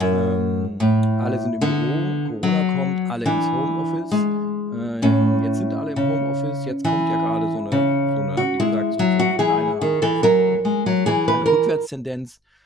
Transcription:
Already playing: B3
0.00 F#2
0.80 A2
1.61 D3 B3
2.43 F#3
3.26 E3 D4
4.12 G#3
5.02 A2 C#4
5.96 C#3
6.84 E3
7.72 C#3
8.37 F#4
8.60 G#3 E4
8.99 F#3
9.19 F#4
9.39 E3 G#4
9.81 D#3
10.02 E3 A4
10.23 F#3 A#4
10.65 G#3
10.86 F#3
11.06 E3 G#4
11.28 B4
11.46 A#4

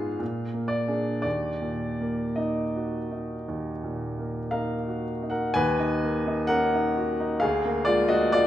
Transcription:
Already playing: G#2 B3 F4 G#4 F5
0.19 A#2
0.54 A#3
0.68 D5
0.88 D4 G#4
1.22 D#2 D5
1.62 A#2
2.00 A#3
2.36 D#4 D#5
2.76 F#4
3.11 D#4
3.48 D#2
3.84 A#2
4.18 A#3
4.51 D#4 A#4 F5
4.88 F#4
5.23 D#4
5.30 A#4 F#5
5.54 D#2 B4 G#5
5.79 D#4
6.04 A#3
6.27 D#4
6.47 C#4 A#4 F#5
6.75 D#4
6.98 F#4
7.20 D#4
7.40 D2 G#4 F5
7.65 A#3
7.85 G#3 F4 D5
8.08 A#3 F#4 D#5
8.32 G#3 F4 D5

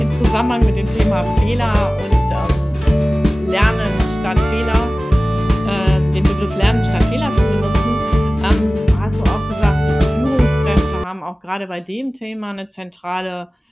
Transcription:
Already playing: D2 D3 D4 F#4
0.10 F#4 B4, snare
0.24 F#3 A4, kick, snare, hi-hat pedal
0.48 D4, snare
0.61 B1 A2 F#4, kick, snare
0.85 D4, snare
0.93 snare
0.99 A1 F#3 D5, kick, snare, hi-hat pedal
1.22 F#4 A4, snare
1.37 G1 G2 B4, kick, snare
1.50 snare
1.61 F#4 C#5, snare
1.68 A4 D5
1.75 G3, kick, snare, hi-hat pedal
1.98 D4 B4, snare
2.10 B1 D4 A4, kick, snare
2.35 D4 C#5, snare
2.43 snare
2.49 C#2 G3, kick, snare, hi-hat pedal
2.73 F#4, snare
2.80 A4, snare
2.85 D2 D3 F#3 A3 D5, kick, snare
2.90 D4 F#4
2.99 snare
3.11 F#4, snare
3.25 F#3, kick, snare, hi-hat pedal
3.48 D4 E5, snare
3.62 A1 A2 F#4 D5, kick, snare
3.87 D4 B4, snare
3.93 snare
3.99 F#3 F#4, kick, snare, hi-hat pedal
4.24 F#4, snare
4.36 D2 D3 F#4 A4 D5 F5, kick, snare
4.61 F#4, snare
4.74 F#3 D5, kick, snare, hi-hat pedal
4.98 D4 C5, snare
5.11 A1 A2 F#4 D5, kick, snare
5.36 D4, snare
5.50 F#3, kick, snare, hi-hat pedal
5.74 F#4, snare
5.87 D2 D3, kick, snare
6.12 F#4, snare
6.25 F#3 D5, kick, snare, hi-hat pedal
6.49 D4 E5, snare
6.62 A1 A2 F#4 F#5, kick, snare
6.87 D4, snare
7.00 F#3 E5, kick, snare, hi-hat pedal
7.25 F#4 D5, snare
7.31 snare
7.36 G1 G2 G3 A3 D4 G4 A4 B4 D5, kick, snare
7.41 A4
7.62 A4 D5, snare
7.75 G3 A4 D5, kick, snare, hi-hat pedal
7.99 D4, snare
8.06 snare
8.13 D2 D3 A4, kick, snare
8.37 D4, snare
8.50 G3, kick, snare, hi-hat pedal
8.75 A4, snare
8.88 G1 G2, kick, snare
9.13 A4, snare
9.25 G3 D5, kick, snare, hi-hat pedal
9.49 D4 E5, snare
9.56 snare
9.62 D2 D3 A4 F#5, kick, snare
9.87 D4 G4 A4 D5, snare
10.01 G3 E5, kick, snare, hi-hat pedal
10.25 A4 D5, snare
10.31 snare
10.39 D2 D3 F#4 A4 B4 D5, kick, snare
10.63 F#4 D5, snare
10.77 F#3, kick, snare, hi-hat pedal
11.00 snare

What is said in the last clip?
Im Zusammenhang mit dem Thema Fehler und ähm, Lernen statt Fehler, äh, den Begriff Lernen statt Fehler zu benutzen, ähm, hast du auch gesagt, Führungskräfte haben auch gerade bei dem Thema eine zentrale